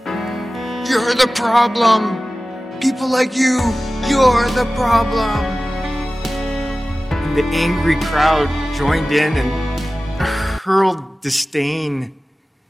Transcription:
0.06 E2 B2 F#3 G#3 B3 E4 G#4
0.28 F#3 G#3 B3 E4
0.54 B3
0.72 F#3 G#3 B3 E4
0.94 E2 B2 F#3 G#3 B3 E4
1.38 F#3 G#3 B3 E4
1.60 F#3 G#3 B3 E4
1.82 F#3 B3 E4 F#4
2.04 F#3 G#3 B3 E4
2.26 F#3 G#3 B3 E4
2.48 F#3 G#3 B3 E4
2.71 E2 B2 F#3 G#3 B3 E4
3.14 F#3 G#3 B3 E4
3.36 F#3 G#3 B3 E4
3.58 D1 D3 F#3 A3 C#4 D4 F#4 A4 F#5 C#6 D6, kick, floor tom, crash
4.02 D3 F#3 A3 C#4 F#4 A4
4.24 A3 C#4 F#4, floor tom
4.46 D3 A3 C#4 F#4, snare
4.90 D1 D3 A3 C#4 F#4, floor tom
4.94 C#4
5.12 A3 C#4 F#4
5.35 D1 D3 F#3 F#4 C#5 E6, kick
5.56 A3 C#4 F#4
5.83 D4
6.00 A3 C#4 F#4
6.22 D3 A3 C#4 F#4, snare
6.27 C#4
6.66 D1 D3 A3 C#4 F#4
6.89 floor tom
7.10 E1 E2 B2 E3 G#3 D4 E4 B4 E5 G#5 B5 D6, kick, floor tom
7.15 D4
7.54 E3 G#3 D4 E4 B4
7.77 E3 G#3 D4 E4, floor tom
7.99 E2 B2 E3 G#3 D4 E4, snare
8.03 E4
8.43 E1 E3 G#3 D4 E4, floor tom
8.47 D4
8.65 E3 G#3 D4 E4
8.87 D3 G#3 E4 B4, kick
8.91 C#4
9.09 E3 G#3 D4 E4
9.33 G#1 B3, kick
9.53 E3 G#3 D4 E4
9.75 E2 B2 E3 G#3 D4 E4, snare
10.19 A1 A2 E3 G#3 A3 E4 G#4 C#5 C#6, kick
10.42 floor tom

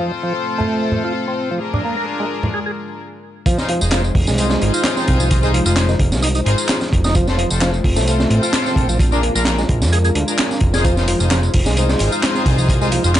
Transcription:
Already playing: A3 C4 F4 A4 C5
0.00 F3
0.23 F3
0.58 A3, low conga
0.92 low conga
1.05 F4
1.28 C4
1.51 F3
1.61 G#3 D4 F4 G#4 A#4
1.74 D4, low conga
1.85 A#3
1.97 A#4
2.20 G#3
2.43 low conga
2.54 G#4
2.66 G#4
3.46 F3 G#3 D#4 F4 C5, kick, closed hi-hat, tambourine
3.58 D#4 F4 G#4 C5, snare, tambourine
3.69 F3, closed hi-hat
3.81 F1 D#4 F4 G#4 C5, tambourine
3.91 F3, snare, clap, closed hi-hat, tambourine
4.04 tambourine
4.15 F1, kick, open hi-hat
4.27 C2 G#3, snare, tambourine
4.38 D#4 F4 G#4 C5, closed hi-hat, tambourine
4.50 snare, tambourine
4.61 G#1 D#4 F4 G#4 C5, closed hi-hat
4.74 F4, tambourine
4.84 snare, clap, closed hi-hat, tambourine
4.97 C4, snare, tambourine
5.08 C2, kick, closed hi-hat
5.20 F3, tambourine
5.31 kick, closed hi-hat, tambourine
5.42 G#3 D#4 F4 G#4 C5, tambourine
5.54 F3, closed hi-hat
5.66 F1 D#4 F4 G#4 C5, tambourine
5.76 snare, clap, closed hi-hat, tambourine
5.89 D#3, snare, tambourine
5.99 F1, kick, closed hi-hat
6.12 C2, snare, tambourine
6.22 D#4, closed hi-hat, tambourine
6.35 D#4, closed hi-hat, tambourine
6.46 G#1 D#4 F4 G#4 C5, closed hi-hat
6.58 tambourine
6.69 snare, clap, closed hi-hat, tambourine
6.81 snare, tambourine
6.93 F1, kick, closed hi-hat
7.04 D#4, snare, tambourine
7.15 F3 A3 C4 C5, kick, closed hi-hat, tambourine
7.27 C4 F4 A4 C5, snare, tambourine
7.38 F3, closed hi-hat
7.50 F1 C4 F4 A4 C5, tambourine
7.61 F3, snare, clap, closed hi-hat, tambourine
7.74 tambourine
7.84 F1, kick, open hi-hat
7.96 C2 A3, snare, tambourine
8.07 C4 F4 A4 C5, closed hi-hat, tambourine
8.20 snare, tambourine
8.30 A1 C4 F4 A4 C5, closed hi-hat
8.43 F4, tambourine
8.53 snare, clap, closed hi-hat, tambourine
8.66 C4, snare, tambourine
8.76 A#1, kick, closed hi-hat
8.89 F3, tambourine
8.99 G#3 D4 A#4, kick, closed hi-hat, tambourine
9.12 D4 F4 G#4 A#4, tambourine
9.23 A#3, closed hi-hat
9.35 A#1 D4 F4 G#4 A#4, tambourine
9.45 snare, clap, closed hi-hat, tambourine
9.58 G#3, snare, tambourine
9.69 A#1, kick, closed hi-hat
9.82 F2, snare, tambourine
9.93 G#4, closed hi-hat, tambourine
10.04 G#4, closed hi-hat, tambourine
10.15 D2, closed hi-hat
10.28 D4 F4 G#4 A#4, tambourine
10.38 snare, clap, closed hi-hat, tambourine
10.51 snare, tambourine
10.60 F1, kick, closed hi-hat
10.74 D#4 F4 G#4 C5, snare, tambourine
10.84 F3 G#3 D#4 C5, kick, closed hi-hat, tambourine
10.97 D#4 F4 G#4 C5, snare, tambourine
11.08 F3, closed hi-hat, open hi-hat
11.20 F1 D#4 F4 G#4 C5, tambourine
11.31 F3, snare, clap, closed hi-hat, tambourine
11.43 tambourine
11.54 F1, kick, open hi-hat
11.66 C2 G#3, snare, tambourine
11.77 D#4 F4 G#4 C5, closed hi-hat, tambourine
11.89 snare, tambourine
11.99 G#1 D#4 F4 G#4 C5, closed hi-hat, open hi-hat
12.12 F4, tambourine
12.23 snare, clap, closed hi-hat, tambourine
12.35 C4, snare, tambourine
12.46 C2, kick, closed hi-hat, open hi-hat
12.58 F3, tambourine
12.69 D5, kick, closed hi-hat, tambourine
12.81 G#3 D#4 F4 G#4 C5, tambourine
12.92 F3, closed hi-hat, open hi-hat
13.04 F1 D#4 F4 G#4 C5, tambourine
13.15 snare, clap, closed hi-hat, tambourine

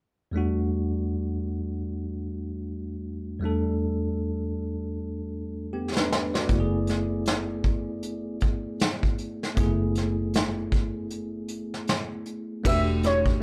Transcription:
0.31 E2 G3 A3
0.36 D4 F#4
3.39 E2 G3 A3
3.44 D4 A4
5.73 B3 G4
5.96 D4 B4, snare
6.12 snare
6.34 F#4 D5, snare
6.47 F#1 A3 B3 E4, kick, closed hi-hat
6.54 F#4
6.60 G#4
6.87 snare, closed hi-hat
7.26 snare, closed hi-hat
7.64 kick, closed hi-hat
8.03 closed hi-hat
8.41 kick, closed hi-hat
8.80 snare, closed hi-hat
9.03 kick
9.18 closed hi-hat
9.43 snare
9.55 F#1 A3 B3, kick, closed hi-hat
9.59 E4 G#4
9.95 snare, closed hi-hat
10.34 snare, closed hi-hat
10.72 kick, closed hi-hat
11.10 closed hi-hat
11.48 closed hi-hat
11.74 snare
11.87 snare, closed hi-hat
12.26 closed hi-hat
12.64 E1 A3 B3 D4 F#4 G4 E5, kick, crash
13.03 E4 C#5, snare, closed hi-hat
13.26 kick

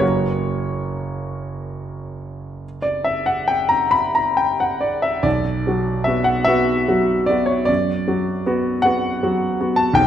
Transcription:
Already playing: F#1
0.00 F#3 A#3 F#4 C#5
2.82 D5
3.04 E5
3.26 F#5
3.48 G5
3.69 A#5
3.91 B5
4.15 A#5
4.37 G5
4.60 F#5
4.81 D5
5.02 E5
5.23 B1 D5
5.67 F#3 F#4
6.04 B3 F#4 E5
6.24 F#5
6.44 B3 F#4 E5
6.88 F#3 F#4
7.26 B3 D5
7.30 F#4
7.46 C#5
7.65 F#2 D5
8.08 F#3 F#4
8.46 B3 F#4
8.82 B3 F#4 F#5
9.23 F#3 F#4
9.60 B3 F#4
9.76 A5
9.93 B1 G5

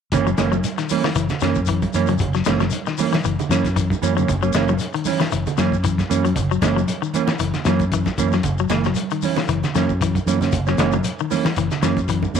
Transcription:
0.12 F#1 E3 A#3 C#4, kick, snare, closed hi-hat, low conga, shekere
0.27 F#3, shekere
0.38 F#1 E3 G#3 A#3 C#4, snare, closed hi-hat, high conga, shekere
0.52 F#3, high conga, shekere
0.64 closed hi-hat, high conga, shekere
0.78 D#3, snare, closed hi-hat, shekere
0.89 E3 A#3 C#4, open hi-hat, high conga, shekere
1.03 E3, snare, high conga, shekere
1.15 F#1 E3, closed hi-hat, shekere
1.29 snare, closed hi-hat, low conga, shekere
1.40 F#2 E3 F#3 A#3 C#4, snare, closed hi-hat, shekere
1.55 kick, shekere
1.66 E3, kick, closed hi-hat, shekere
1.82 kick, closed hi-hat, high conga, shekere
1.93 F#2 E3 A#3 C#4, closed hi-hat, shekere
2.07 F#3, closed hi-hat, low conga, shekere
2.18 F#1, kick, closed hi-hat, low conga, shekere
2.34 F#3, snare, shekere
2.45 F#1 E3 G#3 A#3 C#4, snare, closed hi-hat, high conga, shekere
2.60 F#3, snare, high conga, shekere
2.70 closed hi-hat, high conga, shekere
2.86 D#3, snare, shekere
2.98 E3 A#3 C#4, open hi-hat, high conga, shekere
3.12 E3, snare, high conga, shekere
3.24 F#1 E3, closed hi-hat, shekere
3.39 closed hi-hat, low conga, shekere
3.49 F#2 E3 F#3 A#3 C#4, snare, closed hi-hat, shekere
3.64 kick, snare, closed hi-hat, shekere
3.76 E3, kick, closed hi-hat, shekere
3.90 kick, high conga, shekere
4.02 F#2 E3 A#3 C#4, closed hi-hat, high conga, shekere
4.16 F#3 A#3 C#4, low conga, shekere
4.28 F#1, kick, closed hi-hat, low conga, shekere
4.42 F#3 A#3 C#4, shekere
4.53 F#1 E3 G#3 A#3 C#4, snare, closed hi-hat, high conga, shekere
4.68 F#3, high conga, shekere
4.79 closed hi-hat, high conga, shekere
4.93 D#3, closed hi-hat, shekere
5.05 E3 C#4, muted clean electric guitar stroke, open hi-hat, high conga, shekere
5.19 E3, snare, high conga, shekere
5.32 F#1 E3, closed hi-hat, shekere
5.47 closed hi-hat, low conga, shekere
5.58 F#2 E3 F#3 A#3 C#4, snare, closed hi-hat, shekere
5.72 kick, shekere
5.84 E3, kick, closed hi-hat, shekere
5.98 kick, snare, closed hi-hat, high conga, shekere
6.09 F#2 E3 A#3 C#4, closed hi-hat, high conga, shekere
6.25 F#3, closed hi-hat, shekere
6.36 F#1, kick, closed hi-hat, low conga, shekere
6.51 F#3, shekere
6.62 F#1 E3 G#3 A#3 C#4, kick, snare, closed hi-hat, high conga, shekere
6.76 F#3, shekere
6.88 closed hi-hat, high conga, shekere
7.02 D#3, shekere
7.14 E3 A#3 C#4, closed hi-hat, high conga, shekere
7.27 E3, snare, high conga, shekere
7.39 F#1 E3, closed hi-hat, shekere
7.54 snare, closed hi-hat, low conga, shekere
7.65 F#2 E3 F#3 A#3 C#4, snare, closed hi-hat, shekere
7.79 kick, closed hi-hat, shekere
7.92 E3, kick, closed hi-hat, shekere
8.06 kick, snare, high conga, shekere
8.18 F#2 E3 A#3 C#4, kick, closed hi-hat, shekere
8.32 F#3, snare, shekere
8.43 F#1, kick, closed hi-hat, low conga, shekere
8.58 F#3, shekere
8.69 F#1 E3 G#3 A#3, snare, closed hi-hat, high conga, shekere
8.84 F#3, snare, high conga, shekere
8.95 closed hi-hat, high conga, shekere
9.10 D#3, closed hi-hat, shekere
9.22 E3 C#4, open hi-hat, high conga, shekere
9.36 E3, snare, high conga, shekere
9.48 F#1 E3, closed hi-hat, shekere
9.64 snare, closed hi-hat, low conga, shekere
9.75 F#2 E3 F#3 A#3 C#4, snare, closed hi-hat, shekere
9.89 kick, shekere
10.01 E3, kick, closed hi-hat, shekere
10.15 kick, closed hi-hat, high conga, shekere
10.26 F#2 E3 A#3 C#4, closed hi-hat, high conga, shekere
10.41 A#3 C#4, snare, closed hi-hat, low conga, shekere
10.52 F#1, kick, closed hi-hat, low conga, shekere
10.67 F#3 A#3 C#4, snare, shekere
10.78 F#1 E3 G#3 A#3 C#4, snare, closed hi-hat, high conga, shekere
10.92 F#3, high conga, shekere
11.04 closed hi-hat, high conga, shekere
11.19 D#3, shekere
11.31 E3 A#3 C#4, open hi-hat, high conga, shekere
11.45 E3, snare, high conga, shekere
11.56 F#1 E3, closed hi-hat, shekere
11.71 snare, closed hi-hat, low conga, shekere
11.82 F#2 E3 F#3 A#3 C#4, snare, closed hi-hat, shekere
11.97 kick, closed hi-hat, shekere
12.09 E3, kick, closed hi-hat, shekere
12.22 kick, high conga, shekere
12.34 F#2 E3 A#3, closed hi-hat, high conga, shekere

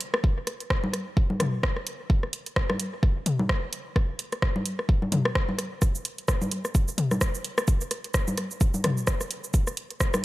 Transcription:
0.01 closed hi-hat
0.14 cross-stick
0.24 kick
0.47 cross-stick, closed hi-hat
0.60 closed hi-hat
0.70 kick, cross-stick
0.84 high conga
0.93 cross-stick, closed hi-hat
1.17 kick
1.30 high conga
1.40 cross-stick, closed hi-hat, mid tom, high conga
1.63 kick, cross-stick
1.77 cross-stick
1.87 closed hi-hat
2.10 kick
2.23 cross-stick
2.33 closed hi-hat
2.46 closed hi-hat
2.56 kick, cross-stick
2.70 cross-stick, high conga
2.80 closed hi-hat
3.03 kick, cross-stick
3.26 closed hi-hat, mid tom
3.39 high conga
3.49 kick, cross-stick
3.73 closed hi-hat
3.96 kick, cross-stick
4.19 closed hi-hat
4.32 cross-stick, closed hi-hat
4.42 kick, cross-stick
4.56 high conga
4.66 closed hi-hat
4.79 cross-stick
4.89 kick
5.02 high conga
5.12 closed hi-hat, mid tom, high conga
5.25 cross-stick
5.35 kick, cross-stick
5.49 high conga
5.58 cross-stick, closed hi-hat
5.82 kick, cross-stick, shaker
5.95 shaker
6.05 closed hi-hat
6.18 closed hi-hat
6.28 kick, cross-stick, shaker
6.42 high conga, shaker
6.51 closed hi-hat
6.65 cross-stick, shaker
6.75 kick, shaker
6.88 shaker
6.98 closed hi-hat, mid tom
7.11 cross-stick, high conga, shaker
7.21 kick, cross-stick, shaker
7.35 shaker
7.45 closed hi-hat
7.58 cross-stick, shaker
7.68 kick, shaker
7.81 shaker
7.91 cross-stick, closed hi-hat
8.04 closed hi-hat
8.14 kick, cross-stick, shaker
8.28 high conga, shaker
8.37 cross-stick, closed hi-hat
8.51 shaker
8.61 kick, shaker
8.74 high conga, shaker
8.84 cross-stick, closed hi-hat, mid tom, high conga
8.97 shaker
9.07 kick, cross-stick, shaker
9.21 cross-stick, shaker
9.31 closed hi-hat
9.44 shaker
9.54 kick, shaker
9.67 cross-stick, shaker
9.77 closed hi-hat
9.90 closed hi-hat
10.00 kick, cross-stick, shaker
10.14 cross-stick, high conga, shaker

